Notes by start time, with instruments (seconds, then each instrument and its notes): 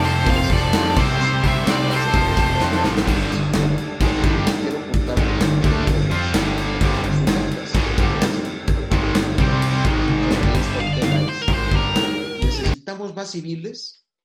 Already playing: picked electric bass F1, tonewheel organ F4 C5 G5
0.04 distorted electric guitar F2 C3 F3, lead electric guitar A4 C5, open hi-hat
0.26 picked electric bass F1, distorted electric guitar F2 C3 F3, lead electric guitar C5 F5, kick, open hi-hat
0.49 picked electric bass F1, distorted electric guitar F2 C3 F3, lead electric guitar A4 D5, kick, open hi-hat
0.72 picked electric bass F2, distorted electric guitar F2 C3 F3, snare, open hi-hat
0.95 picked electric bass C2, distorted electric guitar C3 G3 C4, tonewheel organ C4 G4 D5, lead electric guitar G4, kick, crash
1.00 lead electric guitar C5
1.19 picked electric bass C2, distorted electric guitar C3 G3 C4
1.43 picked electric bass C2, distorted electric guitar C3 G3 C4, lead electric guitar C5, kick, open hi-hat
1.47 lead electric guitar E5
1.66 picked electric bass C2, distorted electric guitar C3 G3 C4, snare, open hi-hat
1.70 lead electric guitar G4 D5
1.90 distorted electric guitar C3 G3 C4, lead electric guitar C5, open hi-hat
1.95 lead electric guitar A4
2.13 picked electric bass F1, distorted electric guitar F2 C3 F3, tonewheel organ F4 C5 G5, kick, open hi-hat
2.36 picked electric bass F1, distorted electric guitar F2 C3 F3, kick, open hi-hat
2.60 distorted electric guitar F2 C3 F3, picked electric bass F2, snare
2.72 snare
2.84 picked electric bass A1, distorted electric guitar F2 C3 F3, snare
2.97 snare
3.07 picked electric bass G1, distorted electric guitar G2 D3 G3, tonewheel organ G3 D4 A4, kick, crash
3.20 snare
3.32 picked electric bass G1, distorted electric guitar G2 D3, crash
3.53 picked electric bass G1, distorted electric guitar G2 D3, snare, crash
3.78 crash
4.00 picked electric bass G#1, distorted electric guitar G#2 D#3 G#3, kick, crash
4.23 picked electric bass G1, distorted electric guitar G2 D3 G3, kick, crash
4.47 snare, crash
4.71 crash
4.93 kick, crash
5.06 snare
5.16 picked electric bass G#1, distorted electric guitar G#2 D#3 G#3, kick, crash
5.40 picked electric bass G1, distorted electric guitar G2 D3, snare, crash
5.61 picked electric bass D2, distorted electric guitar D3 A3 D4, kick, crash
5.86 picked electric bass G1, distorted electric guitar G2 D3, tonewheel organ C4, kick, crash
6.10 picked electric bass F2, distorted electric guitar F3 C4 F4, crash
6.32 picked electric bass G1, distorted electric guitar G2 D3 G3, snare, crash
6.58 crash
6.81 picked electric bass G1, distorted electric guitar G2 D3 G3, kick, crash
6.93 snare
7.03 picked electric bass G1, distorted electric guitar G2 D3, crash
7.27 picked electric bass G1, distorted electric guitar G2 D3, snare, crash
7.51 crash
7.73 picked electric bass G#1, distorted electric guitar G#2 D#3 G#3, kick, crash
7.97 picked electric bass G1, distorted electric guitar G2 D3 G3, kick, crash
8.21 snare, crash
8.45 crash
8.67 kick, crash
8.91 picked electric bass G#1, distorted electric guitar G#2 D#3 G#3, kick, crash
9.13 picked electric bass G1, distorted electric guitar G2 D3, snare, crash
9.38 picked electric bass C2, distorted electric guitar C3 G3 C4, tonewheel organ G4 D5, kick, crash
9.62 crash
9.84 picked electric bass G#1, distorted electric guitar G#2 D#3 G#3, tonewheel organ G#3 D#4 A#4, kick, crash
10.08 high tom
10.31 picked electric bass G1, distorted electric guitar G2 D3 G3, tonewheel organ G3 D4 A4, snare
10.43 kick
10.54 picked electric bass G1, distorted electric guitar G2 D3 G3, kick, crash
10.77 picked electric bass G1, distorted electric guitar G2 D3, lead electric guitar F5
10.93 lead electric guitar D5
11.00 picked electric bass G1, distorted electric guitar G2 D3, snare, open hi-hat
11.05 lead electric guitar F5
11.16 lead electric guitar D5
11.29 lead electric guitar C5
11.42 lead electric guitar A#4
11.48 picked electric bass G#1, distorted electric guitar G#2 D#3 G#3, kick, open hi-hat
11.54 lead electric guitar C5
11.71 picked electric bass G1, distorted electric guitar G2 D3 G3, kick
11.77 lead electric guitar A#4
11.95 snare, open hi-hat
12.42 kick, open hi-hat
12.64 picked electric bass G#1, distorted electric guitar G#2 D#3 G#3, kick